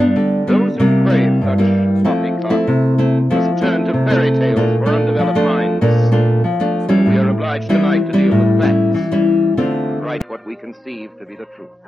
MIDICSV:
0, 0, Header, 1, 2, 480
1, 0, Start_track
1, 0, Tempo, 627615
1, 1566, Time_signature, 4, 2, 24, 8
1, 7813, End_track
2, 0, Start_track
2, 0, Title_t, "Nylon-string guitar"
2, 0, Program_c, 0, 24
2, 0, Note_on_c, 0, 43, 66
2, 0, Note_on_c, 0, 55, 54
2, 0, Note_on_c, 0, 59, 55
2, 0, Note_on_c, 0, 62, 65
2, 103, Note_off_c, 0, 43, 0
2, 122, Note_on_c, 0, 50, 73
2, 319, Note_off_c, 0, 55, 0
2, 320, Note_off_c, 0, 59, 0
2, 321, Note_off_c, 0, 62, 0
2, 362, Note_on_c, 0, 55, 46
2, 366, Note_on_c, 0, 59, 54
2, 371, Note_on_c, 0, 62, 52
2, 505, Note_off_c, 0, 55, 0
2, 507, Note_off_c, 0, 59, 0
2, 508, Note_off_c, 0, 62, 0
2, 580, Note_off_c, 0, 50, 0
2, 608, Note_on_c, 0, 48, 72
2, 609, Note_on_c, 0, 55, 55
2, 610, Note_on_c, 0, 58, 56
2, 615, Note_on_c, 0, 64, 65
2, 808, Note_off_c, 0, 55, 0
2, 810, Note_off_c, 0, 58, 0
2, 811, Note_off_c, 0, 64, 0
2, 838, Note_on_c, 0, 55, 50
2, 841, Note_on_c, 0, 58, 51
2, 844, Note_on_c, 0, 64, 58
2, 1063, Note_off_c, 0, 48, 0
2, 1083, Note_on_c, 0, 43, 67
2, 1164, Note_off_c, 0, 55, 0
2, 1165, Note_off_c, 0, 58, 0
2, 1166, Note_off_c, 0, 64, 0
2, 1211, Note_on_c, 0, 55, 61
2, 1214, Note_on_c, 0, 58, 57
2, 1219, Note_on_c, 0, 64, 59
2, 1530, Note_off_c, 0, 55, 0
2, 1532, Note_off_c, 0, 58, 0
2, 1534, Note_off_c, 0, 64, 0
2, 1540, Note_off_c, 0, 43, 0
2, 1563, Note_on_c, 0, 53, 62
2, 1564, Note_on_c, 0, 57, 52
2, 1567, Note_on_c, 0, 60, 56
2, 1572, Note_on_c, 0, 64, 65
2, 1790, Note_off_c, 0, 57, 0
2, 1792, Note_off_c, 0, 60, 0
2, 1794, Note_off_c, 0, 64, 0
2, 1911, Note_on_c, 0, 57, 54
2, 1915, Note_on_c, 0, 60, 57
2, 1916, Note_on_c, 0, 64, 63
2, 2021, Note_off_c, 0, 53, 0
2, 2045, Note_on_c, 0, 48, 69
2, 2240, Note_off_c, 0, 57, 0
2, 2242, Note_off_c, 0, 60, 0
2, 2242, Note_off_c, 0, 64, 0
2, 2282, Note_on_c, 0, 57, 54
2, 2287, Note_on_c, 0, 60, 46
2, 2289, Note_on_c, 0, 64, 59
2, 2425, Note_off_c, 0, 57, 0
2, 2427, Note_off_c, 0, 60, 0
2, 2429, Note_off_c, 0, 64, 0
2, 2502, Note_off_c, 0, 48, 0
2, 2526, Note_on_c, 0, 53, 67
2, 2529, Note_on_c, 0, 57, 58
2, 2529, Note_on_c, 0, 60, 58
2, 2535, Note_on_c, 0, 64, 56
2, 2667, Note_off_c, 0, 57, 0
2, 2669, Note_off_c, 0, 60, 0
2, 2671, Note_off_c, 0, 64, 0
2, 2762, Note_on_c, 0, 57, 54
2, 2766, Note_on_c, 0, 60, 49
2, 2769, Note_on_c, 0, 64, 58
2, 2982, Note_off_c, 0, 53, 0
2, 3009, Note_on_c, 0, 48, 66
2, 3086, Note_off_c, 0, 57, 0
2, 3087, Note_off_c, 0, 60, 0
2, 3089, Note_off_c, 0, 64, 0
2, 3137, Note_on_c, 0, 57, 52
2, 3138, Note_on_c, 0, 60, 60
2, 3144, Note_on_c, 0, 64, 61
2, 3453, Note_off_c, 0, 57, 0
2, 3454, Note_off_c, 0, 60, 0
2, 3455, Note_off_c, 0, 64, 0
2, 3463, Note_off_c, 0, 48, 0
2, 3487, Note_on_c, 0, 46, 67
2, 3490, Note_on_c, 0, 57, 53
2, 3493, Note_on_c, 0, 62, 55
2, 3495, Note_on_c, 0, 65, 64
2, 3629, Note_off_c, 0, 57, 0
2, 3629, Note_off_c, 0, 62, 0
2, 3632, Note_off_c, 0, 65, 0
2, 3716, Note_on_c, 0, 57, 51
2, 3720, Note_on_c, 0, 62, 50
2, 3724, Note_on_c, 0, 65, 60
2, 3943, Note_off_c, 0, 46, 0
2, 3966, Note_on_c, 0, 53, 74
2, 4042, Note_off_c, 0, 57, 0
2, 4044, Note_off_c, 0, 62, 0
2, 4046, Note_off_c, 0, 65, 0
2, 4094, Note_on_c, 0, 57, 62
2, 4099, Note_on_c, 0, 62, 64
2, 4100, Note_on_c, 0, 65, 62
2, 4412, Note_off_c, 0, 57, 0
2, 4413, Note_off_c, 0, 65, 0
2, 4414, Note_off_c, 0, 62, 0
2, 4422, Note_off_c, 0, 53, 0
2, 4445, Note_on_c, 0, 46, 78
2, 4448, Note_on_c, 0, 57, 56
2, 4451, Note_on_c, 0, 65, 67
2, 4453, Note_on_c, 0, 62, 58
2, 4648, Note_off_c, 0, 57, 0
2, 4648, Note_off_c, 0, 62, 0
2, 4650, Note_off_c, 0, 65, 0
2, 4678, Note_on_c, 0, 57, 55
2, 4681, Note_on_c, 0, 62, 61
2, 4684, Note_on_c, 0, 65, 61
2, 4902, Note_off_c, 0, 46, 0
2, 4906, Note_off_c, 0, 57, 0
2, 4908, Note_off_c, 0, 62, 0
2, 4909, Note_off_c, 0, 65, 0
2, 4925, Note_on_c, 0, 53, 70
2, 5047, Note_on_c, 0, 57, 59
2, 5052, Note_on_c, 0, 62, 59
2, 5055, Note_on_c, 0, 65, 63
2, 5247, Note_off_c, 0, 57, 0
2, 5250, Note_off_c, 0, 62, 0
2, 5251, Note_off_c, 0, 65, 0
2, 5266, Note_on_c, 0, 55, 67
2, 5270, Note_on_c, 0, 61, 66
2, 5271, Note_on_c, 0, 64, 65
2, 5381, Note_off_c, 0, 53, 0
2, 5399, Note_on_c, 0, 45, 73
2, 5596, Note_off_c, 0, 55, 0
2, 5598, Note_off_c, 0, 61, 0
2, 5599, Note_off_c, 0, 64, 0
2, 5857, Note_off_c, 0, 45, 0
2, 5881, Note_on_c, 0, 52, 76
2, 5885, Note_on_c, 0, 55, 64
2, 5886, Note_on_c, 0, 61, 66
2, 5890, Note_on_c, 0, 64, 67
2, 6108, Note_off_c, 0, 55, 0
2, 6110, Note_off_c, 0, 61, 0
2, 6111, Note_off_c, 0, 64, 0
2, 6219, Note_on_c, 0, 55, 66
2, 6223, Note_on_c, 0, 61, 59
2, 6224, Note_on_c, 0, 64, 74
2, 6338, Note_off_c, 0, 52, 0
2, 6358, Note_on_c, 0, 45, 75
2, 6552, Note_off_c, 0, 55, 0
2, 6553, Note_off_c, 0, 61, 0
2, 6554, Note_off_c, 0, 64, 0
2, 6593, Note_on_c, 0, 55, 55
2, 6599, Note_on_c, 0, 61, 53
2, 6600, Note_on_c, 0, 64, 60
2, 6816, Note_off_c, 0, 45, 0
2, 6840, Note_on_c, 0, 52, 72
2, 6919, Note_off_c, 0, 55, 0
2, 6920, Note_off_c, 0, 61, 0
2, 6922, Note_off_c, 0, 64, 0
2, 6971, Note_on_c, 0, 55, 61
2, 6976, Note_on_c, 0, 61, 54
2, 6978, Note_on_c, 0, 64, 67
2, 7288, Note_off_c, 0, 55, 0
2, 7290, Note_off_c, 0, 61, 0
2, 7290, Note_off_c, 0, 64, 0
2, 7296, Note_off_c, 0, 52, 0
2, 7322, Note_on_c, 0, 50, 70
2, 7322, Note_on_c, 0, 57, 56
2, 7324, Note_on_c, 0, 60, 57
2, 7328, Note_on_c, 0, 65, 63
2, 7630, Note_off_c, 0, 57, 0
2, 7631, Note_off_c, 0, 60, 0
2, 7633, Note_off_c, 0, 65, 0
2, 7777, Note_off_c, 0, 50, 0
2, 7813, End_track
0, 0, End_of_file